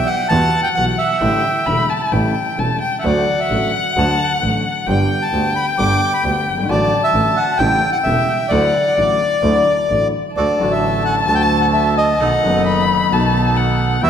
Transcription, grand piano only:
0.30 E2 E3 G3 B3 F#4
0.77 B1 B2 E3 G3 B3 F#4
1.21 A1 A2 D3 G3 A3 E4
1.67 E1 E2 D3 G3 A3 E4
2.12 A1 A2 C#3 G3 A3 E4
2.58 E1 E2 C#3 G3 A3 E4
3.04 D2 D3 F#3 A3 F#4
3.51 A1 A2 D3 F#3 A3 F#4
3.96 D2 D3 F#3 A3 F#4
4.42 A1 A2 D3 F#3 A3 F#4
4.88 G1 G2 D3 G3 B3 G4
5.32 D2 D3 G3 B3 G4
5.79 G1 G2 D3 G3 B3 G4
6.24 D2 D3 G3 B3 G4
6.52 F#1
6.57 G1
6.63 G#1
6.69 A1 A2 D3 F#3 A3 F#4
7.14 A1 A2 D3 F#3 A3 F#4
7.60 A1 A2 C#3 G3 A3 E4
8.06 E1 E2 C#3 G3 A3 E4
8.51 D2 D3 F#3 A3 E4
8.97 A1 A2 D3 F#3 A3 E4
9.43 D2 D3 F#3 A3 E4
9.90 A1 A2 D3 F#3 A3 E4
10.37 D2 D3 F#3 A3 F#4
10.59 A1 A2 D3 F#3 A3 F#4
11.27 D2 D3 F#3 A3
11.31 F#4
12.21 B1 B2 D#3 A3 B3 F#4
12.43 F#1 F#2 D#3 A3 B3 F#4
13.10 B1 B2 D#3 A3 B3 F#4
14.02 E2 E3 G3 B3 F#4

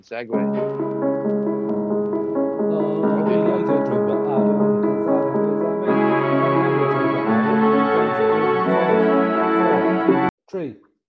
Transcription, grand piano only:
0.33 C#2
0.57 G#3
0.79 E4
1.02 C#4
1.24 G#3
1.46 E4
1.69 G#2
1.90 G#3
2.13 E4
2.35 C#4
2.59 G#3
2.80 E4
3.03 C#2
3.26 G#3
3.46 E4
3.69 C#4
3.91 G#3
4.13 E4
4.36 G#2
4.60 G#3
4.83 E4
5.08 C#4
5.34 G#3
5.61 E4
5.88 C#2
6.10 G#3
6.31 C#4
6.56 E4
6.79 G#4
7.04 E4
7.27 A2
7.49 A3
7.73 C#4
7.96 F#4
8.20 A4
8.42 F#4
8.66 F#2
8.89 A3
9.12 C#4
9.35 E4
9.60 A4
9.84 E4
10.08 C#3

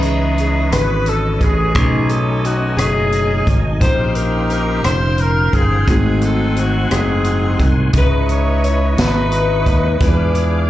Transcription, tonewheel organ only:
Already playing: B4 C#5 D#5
1.75 A3 G#5
3.82 C5 F5 G5
5.86 F#4 F#5 G#5 C6
7.93 B4 D#5 C#6
10.02 G#4 F5 D6

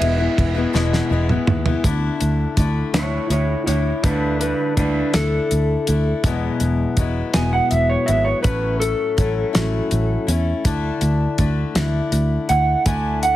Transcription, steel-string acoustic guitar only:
0.00 E3 G#3 B3 E4
0.17 E3 G#3 B3 E4
0.55 E3 G#3 B3 E4
0.73 E2 B2 E3 G#3 B3 E4
1.10 E3 G#3 B3 E4
1.29 E3 G#3 B3 E4
1.65 E3 G#3 B3 E4
1.84 D3 A3 D4 E4
2.56 D3 A3 D4 E4
2.93 D3 A3 D4 E4
3.67 A3 D4 E4
4.04 D3 A3 D4 E4
4.77 D3 A3 D4 E4
5.14 D3 A3 D4 E4
5.87 A3 D4 E4
6.25 E2 B2 F#3 G#3 B3 E4
6.97 F#3 G#3 B3 E4
7.35 E2 B2 F#3 G#3 B3 E4
8.07 F#3 G#3 B3 E4
8.43 A2 F#3 A3 C#4 E4
9.17 F#3 A3 C#4 E4
9.53 A2 F#3 A3 C#4 E4
10.27 A3 C#4 E4
10.64 D3 A3 D4 E4
11.38 D3 A3 D4 E4
11.76 D3 A3 D4 E4
12.49 A3 D4 E4
12.86 D3 A3 D4 E4

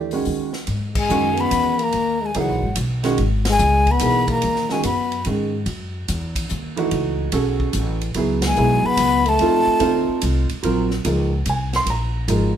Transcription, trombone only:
0.95 G#3
1.37 B3
1.80 A#3
2.22 G#3
2.34 F#3
3.49 G#3
3.91 B3
4.29 A#3
4.69 G#3
4.82 B3
8.46 G#3
8.87 B3
9.26 A3

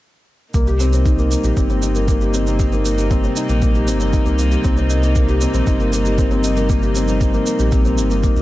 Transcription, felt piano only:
0.54 A#3
0.67 G4
0.80 C4
0.93 C4
1.05 D#4
1.18 A#3
1.31 A#3
1.44 G4
1.57 C4
1.70 C4
1.82 D#4
1.95 A#3
2.08 A#3
2.21 G4
2.34 C4
2.47 C4
2.59 D#4
2.72 A#3
2.85 A#3
2.98 G4
3.11 C4
3.24 C4
3.37 D#4
3.49 A#3
3.62 A#3
3.75 G4
3.87 C4
4.00 C4
4.13 D#4
4.26 A#3
4.38 A#3
4.51 G4
4.64 C4
4.77 C4
4.90 D#4
5.03 A#3
5.16 A#3
5.28 G4
5.41 C4
5.54 C4
5.67 D#4
5.80 A#3
5.93 A#3
6.05 G4
6.18 C4
6.31 C4
6.44 D#4
6.57 A#3
6.70 A#3
6.83 G4
6.96 C4
7.08 C4
7.21 D#4
7.34 A#3
7.46 A#3
7.59 G4
7.72 C4
7.85 C4
7.98 D#4
8.10 A#3
8.23 A#3
8.36 G4

